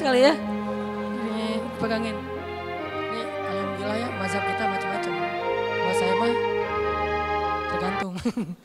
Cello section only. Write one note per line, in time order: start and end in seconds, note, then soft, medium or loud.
0.00 1.19 G#3 medium
1.19 1.58 A#3 medium
1.58 2.37 C4 medium
2.36 2.77 F4 medium
2.78 3.20 D#4 medium
3.20 3.64 D4 medium
3.64 4.08 C4 medium
4.08 4.95 G4 loud
4.95 5.40 F4 medium
5.39 6.60 A#4 loud
6.62 7.85 G#4 loud
7.84 8.03 G4 loud